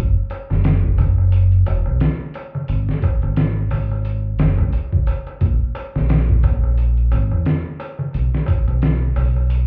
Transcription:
Already playing: F#1
0.30 open hi-hat, darbuka tek
0.50 F#1, snare, darbuka tek
0.64 snare, open hi-hat, darbuka tek
0.84 kick
0.98 F#1, kick, open hi-hat, darbuka tek, darbuka dum
1.18 darbuka tek
1.32 open hi-hat, darbuka tek
1.52 closed hi-hat
1.66 E1, open hi-hat, darbuka tek
1.86 B1, darbuka tek
2.00 snare, open hi-hat, darbuka tek
2.34 open hi-hat, darbuka tek
2.55 darbuka tek, darbuka dum
2.68 G#1, open hi-hat, darbuka tek
2.89 snare
3.02 kick, open hi-hat, darbuka tek
3.22 G#1, closed hi-hat, darbuka tek
3.36 snare, open hi-hat, darbuka tek
3.71 G#1, open hi-hat, darbuka tek, darbuka dum
3.91 darbuka tek
4.05 open hi-hat, darbuka tek
4.39 F#1, snare, open hi-hat, darbuka tek
4.58 C#2, kick, darbuka tek
4.73 open hi-hat, darbuka tek
4.93 kick, darbuka dum
5.07 open hi-hat, darbuka tek
5.27 closed hi-hat, darbuka tek
5.41 A#1, kick, open hi-hat, darbuka tek
5.75 open hi-hat, darbuka tek
5.95 A#1, snare, darbuka tek
6.09 snare, open hi-hat, darbuka tek
6.29 kick
6.43 A#1, kick, open hi-hat, darbuka tek, darbuka dum
6.64 darbuka tek
6.78 open hi-hat, darbuka tek
6.97 closed hi-hat
7.12 G#1, open hi-hat, darbuka tek
7.31 E2, darbuka tek
7.46 snare, open hi-hat, darbuka tek
7.80 open hi-hat, darbuka tek
7.99 darbuka tek, darbuka dum
8.13 B1, open hi-hat, darbuka tek
8.35 snare
8.46 kick, open hi-hat, darbuka tek
8.68 B1, closed hi-hat, darbuka tek
8.82 snare, open hi-hat, darbuka tek
9.16 B1, open hi-hat, darbuka tek, darbuka dum
9.36 darbuka tek
9.50 open hi-hat, darbuka tek

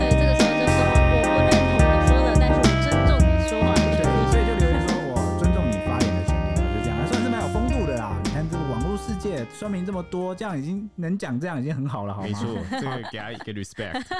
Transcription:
Already playing: D#3 A#3 C4 D#4 G4 D5
0.11 C2, kick, closed hi-hat
0.39 D#3 A#3 C4 D4 G4, snare, closed hi-hat
0.67 F1 F3 G#3 C4 D#4 G4, open hi-hat
0.95 F1, kick, closed hi-hat
1.23 F3 G#3 C4 D#4 G4, closed hi-hat
1.38 F1
1.51 F1, snare, closed hi-hat
1.79 D#2 F3 A#3 D#4 G4 D5, kick, closed hi-hat
2.07 kick, closed hi-hat
2.35 D2, kick, closed hi-hat
2.49 F3 A#3 D4 D#4 G4
2.63 C2 E4, snare, closed hi-hat
2.91 F#1 E3 A#3 C4 D4 G4, closed hi-hat
3.06 kick
3.20 F2 D#4, kick, closed hi-hat
3.48 closed hi-hat
3.61 F2 F3 G#3 D#4 G4
3.76 D#2, snare, closed hi-hat
4.03 C2 D#3 C4 D4 G4 A#4, closed hi-hat
4.32 F4, kick, closed hi-hat
4.60 D#2 F4, kick, closed hi-hat
4.73 D#3 C4 D4 A#4
4.88 snare, closed hi-hat
5.16 F2 F3 G#3 D#4 G4, open hi-hat
5.44 F2 D#4, kick, closed hi-hat
5.73 closed hi-hat
5.86 F2 F3 G#3 D#4 G4
6.00 F2, snare, closed hi-hat
6.27 D#2 F3 D4 D#4 G4, kick, closed hi-hat
6.56 F4, kick, closed hi-hat
6.84 D2, closed hi-hat
6.98 F3 D4 D#4 G4
7.12 G2 F4, snare, closed hi-hat
7.40 F#2, open hi-hat
7.54 F3 D4 D#4 F4, kick
7.68 F1 D#4, kick, closed hi-hat
7.97 closed hi-hat
8.10 F1 F3 G#3 D#4 G4
8.25 G#1, snare, closed hi-hat
8.52 C2 D#3 C4 D4 G4 A#4, closed hi-hat
8.81 kick, closed hi-hat
9.09 D#2, kick, closed hi-hat
9.22 D#3 C4 D4 A#4
9.37 G#4, snare, closed hi-hat
9.64 F1 F3 G#3 D#4 G4, open hi-hat
9.93 F1 A#4, kick, closed hi-hat
10.21 G#4, closed hi-hat
10.34 F1 F3 G#3 D#4 F4
10.49 F1 G4, snare, closed hi-hat
10.77 D#2 F3 D4 D#4 F4 G4, kick, closed hi-hat
11.05 kick, snare, closed hi-hat
11.19 snare
11.33 D2, closed hi-hat
11.46 F3 D4 D#4 G4, snare
11.61 G2, snare, closed hi-hat
11.89 E2, snare, closed hi-hat
12.03 F3 D4 D#4 F4, snare

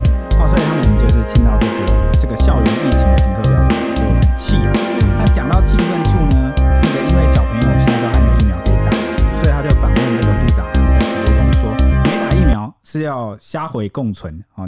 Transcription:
Already playing: C5 D#5
0.05 G#3 G#4 A#4, kick, closed hi-hat
0.31 G#1, closed hi-hat
0.44 G#1
0.57 snare, closed hi-hat
0.83 G#1, kick, closed hi-hat
0.96 G#1
1.09 kick, closed hi-hat
1.35 G#1, kick, closed hi-hat
1.48 G#1
1.61 snare, closed hi-hat
1.88 G#1, closed hi-hat
2.01 D#1
2.14 C4 D5 D#5 G5, kick, closed hi-hat
2.40 C2, closed hi-hat
2.53 C2
2.66 snare, closed hi-hat
2.92 C2, closed hi-hat
3.05 C2
3.18 kick, closed hi-hat
3.44 C2, closed hi-hat
3.57 C2
3.70 snare, closed hi-hat
3.96 C2, closed hi-hat
4.09 A#1
4.22 G3 F4 A#4 D5, kick, closed hi-hat
4.48 G1, closed hi-hat
4.62 G1
4.74 snare, closed hi-hat
5.01 G1, kick, closed hi-hat
5.14 G1
5.27 kick, closed hi-hat
5.53 G1, kick, closed hi-hat
5.66 G1
5.79 snare, closed hi-hat
6.05 G1, closed hi-hat
6.18 F1
6.31 C4 C5 D5 D#5, kick, closed hi-hat
6.57 C2, closed hi-hat
6.70 C2
6.83 snare, closed hi-hat
7.09 C2, closed hi-hat
7.22 C2
7.35 kick, closed hi-hat
7.61 C2, closed hi-hat
7.74 C2
7.88 snare, closed hi-hat
8.14 C2, closed hi-hat
8.27 A#1
8.40 G#3 G#4 A#4 C5, kick, closed hi-hat
8.66 G#1, closed hi-hat
8.79 G#1
8.92 snare, closed hi-hat
9.18 G#1, kick, closed hi-hat
9.31 G#1
9.44 kick, closed hi-hat
9.70 G#1, kick, closed hi-hat
9.83 G#1
9.96 snare, closed hi-hat
10.22 G#1, closed hi-hat
10.35 D#1
10.48 C4 D5 G5, kick, closed hi-hat
10.74 C2, closed hi-hat
10.88 C2
11.01 snare, closed hi-hat
11.27 C2, closed hi-hat
11.40 C2
11.53 kick, closed hi-hat
11.79 C2, closed hi-hat
11.92 C2
12.05 snare, closed hi-hat
12.31 C2, closed hi-hat
12.44 A#1

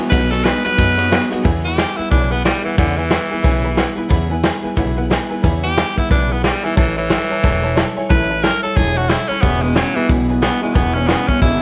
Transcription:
0.00 E2 B2
0.08 B1 B2 B3 D#4 F#4 G#4 B4 D#5 F#5, kick, ride
0.13 F#3
0.30 B2 F#3 D#4 F#4 G#4 A4 B4 D#5 G#5, ride
0.43 B2 G#3 B3 D#4 F#4 G#4 B4 D#5 G#5, snare, ride
0.64 B2 F#3 D#4 F#4 G#4 B4 D#5 F#5, muted upright bass stroke, ride
0.77 F#2 B2 F#3 B3 D#4 F#4 G#4 B4 D#5 G#5, kick, ride
0.97 B2 F#3 D#4 F#4 G#4 B4 D#5 F#5, ride
1.09 B2 F#3 B3 D#4 F#4 G#4 B4 D#5 F#5, snare, ride
1.30 B2 F#3 D#4 F#4 G#4 B4 D#5 F#5, muted upright bass stroke, ride
1.43 E2 C#3 E3 B3 E4 G#4 B4 E5 G#5, kick, open hi-hat
1.64 B3 E4 G4 G#4 B4 E5 B5
1.76 B3 E4 G#4 B4 E5 G#5, snare, open hi-hat
1.96 B3 E4 G#4 B4 E5 F#5, muted upright bass stroke
2.10 B1 C#3 E3 B3 D4 E4 G#4 B4 E5 G#5, kick, open hi-hat
2.30 B3 E4 G#4 B4 E5 B5
2.42 G3 B3 E4 G#4 B4 E5 F#5, snare, open hi-hat
2.62 E3 B3 E4 G#4 B4 E5 F#5, muted upright bass stroke
2.76 E2 C#3 D3 E3 B3 E4 G#4 B4 E5 G#5, kick, open hi-hat
2.96 E3 B3 E4 G#4 B4 E5 G#5
3.10 B3 E4 G#4 B4 E5 F#5, snare, open hi-hat
3.30 B3 E4 G#4 B4 E5 G#5, muted upright bass stroke
3.42 B1 C#3 E3 B3 E4 G#4 B4 E5 G#5, kick, open hi-hat
3.62 B3 E4 G#4 B4 E5 B5
3.76 B3 E4 G#4 B4 E5 F#5, snare, open hi-hat
3.95 B3 E4 G#4 B4 E5 B5, muted upright bass stroke
4.09 E2 C#3 E3 B3 E4 G#4 B4 E5 B5, kick, open hi-hat
4.29 B3 E4 G#4 B4 E5 G#5
4.42 B3 E4 G#4 B4 E5 G#5, snare, open hi-hat
4.62 B3 E4 G#4 B4 E5 G#5, muted upright bass stroke
4.75 B1 C#3 E3 B3 E4 G#4 B4 E5 F#5, kick, open hi-hat
4.96 B3 E4 G#4 B4 E5 F#5
5.10 B3 E4 G#4 B4 E5 G#5, snare, open hi-hat
5.29 B3 E4 G#4 B4 E5 G#5, muted upright bass stroke
5.43 E2 C#3 E3 B3 E4 G#4 B4 E5 G#5, kick, open hi-hat
5.63 B3 E4 G4 G#4 B4 E5 G#5
5.75 B3 E4 G#4 B4 E5 G#5, snare, open hi-hat
5.96 B3 E4 G#4 B4 E5 F#5, muted upright bass stroke, kick
6.08 B1 C#3 E3 B3 D4 E4 G#4 B4 E5 F#5, kick, open hi-hat
6.29 B3 E4 G#4 B4 E5 B5
6.42 G3 B3 E4 G#4 B4 E5 F#5, snare, open hi-hat
6.63 E3 B3 E4 G#4 B4 E5 G#5, muted upright bass stroke
6.76 A1 E3 F#3 A3 E4 A4 C#5 E5 A5, kick, open hi-hat
6.97 E3 E4 A4 C#5 E5 B5
7.09 F#3 E4 A4 C#5 E5 F#5, snare, open hi-hat
7.29 E4 A4 C#5 E5 A5, muted upright bass stroke
7.42 E1 F#3 A3 E4 A4 C#5 E5 A5, kick, open hi-hat
7.63 E4 A4 C#5 E5 A5
7.75 F#3 E4 A4 C#5 E5 A5, snare, open hi-hat
7.96 E4 A4 C#5 E5 G#5, muted upright bass stroke
8.09 A1 F#3 A3 E4 A4 B4 C#5 E5 A5, kick, open hi-hat
8.29 A4 C#5 E5 A5
8.42 F#3 E4 A4 A#4 C#5 E5 A5, snare, open hi-hat
8.62 E4 A4 C#5 E5 A5, muted upright bass stroke
8.76 E1 F#3 A3 E4 G#4 A4 C#5 E5 A5, kick, open hi-hat
8.96 E4 F#4 A4 C#5 E5 A5
9.09 F#3 E4 A4 C#5 E5 B5, snare, open hi-hat
9.28 C#4 E4 A4 C#5 E5 B5, muted upright bass stroke
9.42 E1 E2 B2 C#3 E3 B3 E4 G#4 B4 E5 G#5, kick, open hi-hat
9.62 E2 B2 G#3 E4 G#4 B4 E5 B5
9.66 B3
9.75 E2 C#3 F#3 B3 E4 G#4 B4 E5 G#5, snare, open hi-hat
9.95 E2 B2 E3 B3 E4 G#4 B4 E5 B5, muted upright bass stroke
10.08 B1 E2 B2 C#3 E3 B3 E4 G#4 B4 E5 G#5, kick, open hi-hat
10.28 E2 B2 B3 E4 G#4 B4 E5 G#5
10.42 E2 B2 B3 E4 G#4 B4 E5 G#5, snare, open hi-hat
10.61 E2 B2 G#3 B3 E4 G#4 B4 E5 G#5, muted upright bass stroke
10.74 E1 E2 B2 C#3 E3 B3 E4 G#4 B4 E5 G#5, kick, open hi-hat
10.94 E2 B2 B3 C#4 E4 G#4 B4 E5 G#5
11.07 E2 C#3 B3 E4 G#4 B4 E5 G#5, snare, open hi-hat
11.27 E2 B2 B3 C#4 E4 G#4 B4 E5 G#5, muted upright bass stroke, kick
11.41 G#1 E2 B2 C#3 E3 B3 E4 G#4 B4 E5 G#5, kick, open hi-hat

